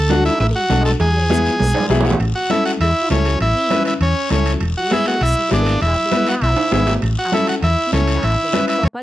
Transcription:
Already playing: fingered electric bass D2, transistor combo organ A4
0.09 upright piano D4 F#4 A4, transistor combo organ F#4, cowbell, high conga, short guiro
0.25 transistor combo organ E4, short guiro
0.39 fingered electric bass A1, transistor combo organ E4, cowbell, high conga, long guiro
0.56 transistor combo organ F#4
0.70 fingered electric bass B1, upright piano D4 F#4 A4, cowbell, high conga, short guiro
0.85 transistor combo organ A4, short guiro
1.00 fingered electric bass E2, transistor combo organ G#4, cowbell, high conga, long guiro
1.30 upright piano B3 E4 G#4, cowbell, high conga, short guiro
1.45 short guiro
1.60 fingered electric bass B1, cowbell, high conga, long guiro
1.74 upright piano D5, high timbale
1.80 high conga
1.90 fingered electric bass B1, upright piano B3 E4 G#4 E5, cowbell, low conga, short guiro
1.95 low timbale
2.01 low conga
2.05 upright piano F#5, low timbale, short guiro
2.10 low conga
2.20 fingered electric bass A1, high conga, high timbale, long guiro
2.35 transistor combo organ F#4
2.50 upright piano C#4 E4 A4, transistor combo organ E4, high conga, high timbale, short guiro
2.65 transistor combo organ F#4, high timbale, short guiro
2.80 fingered electric bass E2, transistor combo organ E4, high conga, high timbale, long guiro
3.10 fingered electric bass C#2, upright piano C#4 E4 A4, transistor combo organ C#4, high conga, high timbale, low timbale, short guiro
3.25 high timbale, short guiro
3.40 fingered electric bass A1, transistor combo organ E4, high conga, high timbale, long guiro
3.70 upright piano C#4 E4 B4, high conga, high timbale, short guiro
3.85 transistor combo organ E4, high timbale, short guiro
4.00 fingered electric bass E2, transistor combo organ C#4, high conga, high timbale, long guiro
4.30 fingered electric bass C#2, upright piano C#4 E4 A4, transistor combo organ C#4, high conga, high timbale, short guiro
4.46 high timbale, short guiro
4.60 fingered electric bass E1, high conga, high timbale, long guiro
4.77 transistor combo organ F#4
4.91 upright piano B3 E4 G#4, transistor combo organ E4, high conga, high timbale, short guiro
5.06 transistor combo organ F#4, high timbale, short guiro
5.21 fingered electric bass B1, transistor combo organ E4, high conga, high timbale, long guiro
5.51 fingered electric bass G#1, upright piano B3 E4 G#4, transistor combo organ D4, high conga, high timbale, short guiro
5.66 high timbale, short guiro
5.81 fingered electric bass E1, transistor combo organ E4, high conga, high timbale, long guiro
6.11 upright piano B3 E4 B4, high conga, high timbale, short guiro
6.27 transistor combo organ F#4, high timbale, short guiro
6.42 fingered electric bass B1, transistor combo organ E4, high conga, high timbale, long guiro
6.57 high timbale
6.71 fingered electric bass G#1, upright piano B3 E4 G#4, transistor combo organ E4, high conga, high timbale, short guiro
6.87 low timbale, short guiro
7.02 fingered electric bass A1, high conga, high timbale, long guiro
7.19 transistor combo organ F#4
7.32 upright piano C#4 E4 A4, transistor combo organ E4, high conga, high timbale, short guiro
7.47 transistor combo organ F#4, high timbale, short guiro
7.62 fingered electric bass E2, transistor combo organ E4, high conga, high timbale, long guiro
7.92 fingered electric bass C#2, upright piano C#4 E4 A4, transistor combo organ C#4, high conga, high timbale, short guiro
8.07 high timbale, short guiro
8.23 fingered electric bass A1, transistor combo organ E4, high conga, high timbale, long guiro
8.53 upright piano C#4 E4 B4, high conga, high timbale, short guiro
8.68 transistor combo organ E4, high timbale, short guiro
8.83 fingered electric bass E2, high conga, high timbale, long guiro

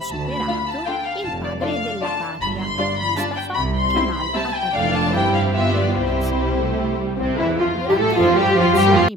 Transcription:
0.09 double bass section D2, cello section D2, violin section A5
0.28 violin section B5
0.47 viola section A3 D4, violin section F4 F5
0.68 violin section A5
0.86 viola section A3 D4, violin section F4 F5 G5
1.05 violin section F5
1.24 double bass section F1, cello section F2, violin section A5
1.44 violin section D5
1.61 viola section A3 D4, violin section F4 D5 F5
2.02 viola section A3 D4, violin section F4 D5 A5
2.40 double bass section G1, cello section G2, violin section B5
2.59 violin section C6
2.77 viola section G3 D4, violin section F4 D5
2.98 violin section B5
3.16 viola section G3 D4, violin section F4 D5 A5
3.36 violin section G5
3.54 double bass section C2, cello section C3, violin section B5
3.75 violin section C6
3.95 viola section G3 C4, violin section E4 E5
4.14 violin section B5
4.33 viola section G3 C4, violin section E4 E5 A5
4.56 violin section G5
4.73 double bass section F1, cello section F2, viola section A3 D4, violin section F4 D5 F5
4.94 violin section A5
5.14 double bass section G1, cello section G2, viola section G3 C4, violin section E4 G4 G5
5.34 violin section F5
5.53 double bass section G1, cello section G2, viola section G3 B3, violin section F4 G4 E5
5.76 violin section D5
5.95 double bass section C2, cello section C3, viola section G3 C4, violin section E4 G4 C5
6.36 viola section G3
6.57 viola section A3
6.99 viola section G3
7.18 double bass section C2, viola section C3, violin section C4, cello section C4
7.38 double bass section E2, viola section E3, violin section E4, cello section E4
7.57 double bass section F2, viola section F3, violin section F4, cello section F4
7.88 double bass section G2, viola section G3, violin section G4, cello section G4
7.98 double bass section A2, viola section A3, violin section A4, cello section A4
8.16 double bass section F2, viola section F3, violin section F4, cello section F4
8.35 double bass section G2, viola section G3, violin section G4, cello section G4
8.55 double bass section F2, viola section F3, violin section F4, cello section F4
8.74 double bass section G2, viola section G3, violin section G4, cello section G4
8.95 double bass section F2, viola section F3, cello section F4, violin section F4

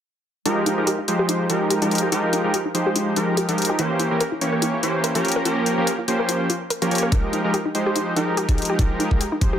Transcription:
0.46 supersaw synth F3 G#3 D#4 G4 A#4, synth arpeggio sound D#4, closed hi-hat
0.66 synth arpeggio sound D#4, closed hi-hat
0.78 supersaw synth F3 G#3 D#4 G4 A#4
0.87 synth arpeggio sound G4, closed hi-hat
0.99 synth arpeggio sound D#4
1.08 supersaw synth F3 G#3 D#4 G4 C5, closed hi-hat
1.19 synth arpeggio sound G4
1.29 synth arpeggio sound D#4, closed hi-hat
1.50 supersaw synth F3 G#3 D#4 G4 A#4, synth arpeggio sound D#4, closed hi-hat
1.70 synth arpeggio sound G4, closed hi-hat
1.82 supersaw synth F3 G#3 D#4 G4 A#4, synth arpeggio sound D#4, closed hi-hat
1.91 closed hi-hat
1.95 closed hi-hat
1.98 closed hi-hat
2.03 synth arpeggio sound G4
2.12 supersaw synth F3 G#3 D#4 G4 A#4, synth arpeggio sound D#4, closed hi-hat
2.33 synth arpeggio sound D#4, closed hi-hat
2.44 supersaw synth F3 G#3 D#4 G4 A#4
2.54 synth arpeggio sound G4, closed hi-hat
2.65 synth arpeggio sound D#4
2.75 supersaw synth F3 G#3 D#4 G4 C5, closed hi-hat
2.86 synth arpeggio sound G4
2.96 synth arpeggio sound D#4, closed hi-hat
3.16 supersaw synth F3 G#3 D#4 G4 A#4, synth arpeggio sound D#4, closed hi-hat
3.37 synth arpeggio sound G4, closed hi-hat
3.49 supersaw synth F3 G#3 D#4 G4 A#4, synth arpeggio sound D#4, closed hi-hat
3.58 closed hi-hat
3.62 closed hi-hat
3.65 closed hi-hat
3.70 synth arpeggio sound G4
3.79 supersaw synth E3 A#3 C#4 G4 C5, synth arpeggio sound E4, closed hi-hat
4.00 synth arpeggio sound E4, closed hi-hat
4.11 supersaw synth E3 A#3 C#4 G4 A#4
4.21 synth arpeggio sound A#4, closed hi-hat
4.32 synth arpeggio sound E4
4.41 supersaw synth E3 A#3 C#4 G4 C#5, closed hi-hat
4.53 synth arpeggio sound A#4
4.62 synth arpeggio sound E4, closed hi-hat
4.83 supersaw synth E3 A#3 C#4 G4 C5, synth arpeggio sound E4, closed hi-hat
5.04 synth arpeggio sound A#4, closed hi-hat
5.15 supersaw synth F3 A#3 C#4 G4 A#4, synth arpeggio sound E4, closed hi-hat
5.25 closed hi-hat
5.28 closed hi-hat
5.32 closed hi-hat
5.36 synth arpeggio sound A#4
5.45 supersaw synth F3 A#3 C#4 G4 A#4, synth arpeggio sound F4, closed hi-hat
5.66 synth arpeggio sound F4, closed hi-hat
5.78 supersaw synth F3 A#3 C#4 G4 A#4
5.87 synth arpeggio sound A#4, closed hi-hat
5.99 synth arpeggio sound F4
6.08 supersaw synth F3 A#3 C#4 G4 C5, closed hi-hat
6.19 synth arpeggio sound A#4
6.29 synth arpeggio sound F4, closed hi-hat
6.50 synth arpeggio sound F4, closed hi-hat
6.70 synth arpeggio sound A#4, closed hi-hat
6.82 supersaw synth F3 A#3 C#4 G4 A#4, synth arpeggio sound F4, closed hi-hat
6.91 supersaw synth F3 A#3 C#4 G4 C#5, closed hi-hat
6.95 closed hi-hat
6.98 closed hi-hat
7.03 synth arpeggio sound A#4
7.12 supersaw synth F3 G#3 D#4 G4 A#4, synth arpeggio sound D#4, kick, closed hi-hat
7.33 synth arpeggio sound D#4, closed hi-hat
7.44 supersaw synth F3 G#3 D#4 G4 A#4
7.54 synth arpeggio sound G4, closed hi-hat
7.65 synth arpeggio sound D#4
7.75 supersaw synth F3 G#3 D#4 G4 C5, closed hi-hat
7.86 synth arpeggio sound G4
7.96 synth arpeggio sound D#4, closed hi-hat
8.16 supersaw synth F3 G#3 D#4 G4 A#4, synth arpeggio sound D#4, closed hi-hat
8.37 synth arpeggio sound G4, closed hi-hat
8.49 supersaw synth F3 G#3 D#4 G4 A#4, synth arpeggio sound D#4, kick, closed hi-hat
8.58 closed hi-hat
8.62 closed hi-hat
8.65 closed hi-hat
8.70 synth arpeggio sound G4
8.79 supersaw synth F3 G#3 G4, synth arpeggio sound D#4, kick, closed hi-hat
9.00 synth arpeggio sound D#4, closed hi-hat
9.11 supersaw synth F3 G#3 D#4 G4 A#4, kick
9.21 synth arpeggio sound G4, closed hi-hat
9.32 synth arpeggio sound D#4
9.41 supersaw synth F3 G#3 D#4 G4 C5, kick, closed hi-hat
9.53 synth arpeggio sound G4

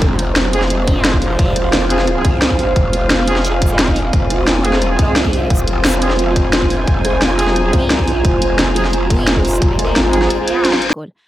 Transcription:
0.02 wobble bass F1, analog synth pad F4 C5 F5, ambient pad F4, kick, closed hi-hat
0.14 ambient pad C5
0.19 closed hi-hat
0.36 snare, closed hi-hat
0.45 cross-stick
0.53 brass ensemble C4 F4 G#4, closed hi-hat
0.62 snare
0.70 ambient pad G#5, closed hi-hat
0.88 kick, closed hi-hat
1.05 snare, closed hi-hat
1.13 kick
1.22 open hi-hat
1.39 wobble bass F1, kick, closed hi-hat
1.56 cross-stick, closed hi-hat
1.73 wobble bass F1, snare, closed hi-hat
1.82 cross-stick
1.90 brass ensemble C4 F4 G#4, closed hi-hat
1.99 snare
2.07 cross-stick, closed hi-hat
2.16 brass ensemble C4 F4 G#4
2.25 wobble bass C2, kick, closed hi-hat
2.42 snare, closed hi-hat
2.50 kick
2.59 open hi-hat
2.76 wobble bass F1, kick, closed hi-hat
2.93 closed hi-hat
3.10 snare, closed hi-hat
3.19 cross-stick
3.27 brass ensemble C4 F4 G#4, closed hi-hat
3.36 snare
3.45 closed hi-hat
3.62 kick, closed hi-hat
3.79 snare, closed hi-hat
3.87 kick
3.96 open hi-hat
4.13 wobble bass F1, kick, closed hi-hat
4.30 cross-stick, closed hi-hat
4.47 wobble bass F1, snare, closed hi-hat
4.56 cross-stick
4.65 brass ensemble C4 F4 G#4, closed hi-hat
4.73 snare
4.82 cross-stick, closed hi-hat
4.90 brass ensemble C4 F4 G#4
4.99 wobble bass C2, kick, closed hi-hat
5.08 brass ensemble C4 F4 G#4
5.16 snare, closed hi-hat
5.25 kick
5.33 open hi-hat
5.50 wobble bass F1, analog synth pad G#5, kick, closed hi-hat
5.68 closed hi-hat
5.85 snare, closed hi-hat
5.93 cross-stick
6.02 brass ensemble C4 F4 G#4, closed hi-hat
6.10 snare
6.19 ambient pad A#5, closed hi-hat
6.36 kick, closed hi-hat
6.53 snare, closed hi-hat
6.62 kick
6.70 open hi-hat
6.88 wobble bass F1, kick, closed hi-hat
7.05 cross-stick, closed hi-hat
7.22 wobble bass F1, snare, closed hi-hat
7.30 cross-stick
7.39 brass ensemble C4 F4 G#4, closed hi-hat
7.47 snare
7.56 cross-stick, closed hi-hat
7.65 brass ensemble C4 F4 G#4
7.73 wobble bass C2, kick, closed hi-hat
7.90 snare, closed hi-hat
7.99 kick
8.08 open hi-hat
8.25 wobble bass F1, kick, closed hi-hat
8.42 closed hi-hat
8.59 snare, closed hi-hat
8.68 cross-stick
8.76 brass ensemble C4 F4 G#4, closed hi-hat
8.85 snare
8.93 closed hi-hat
9.10 kick, closed hi-hat
9.28 snare, closed hi-hat
9.36 kick
9.45 open hi-hat
9.62 wobble bass F1, kick, closed hi-hat
9.79 cross-stick, closed hi-hat
9.96 wobble bass G#1, snare, closed hi-hat
10.05 cross-stick
10.13 brass ensemble C4 F4 G#4, closed hi-hat
10.22 snare
10.30 cross-stick, closed hi-hat, reverse cymbal
10.48 closed hi-hat
10.65 snare, closed hi-hat
10.73 snare
10.82 open hi-hat

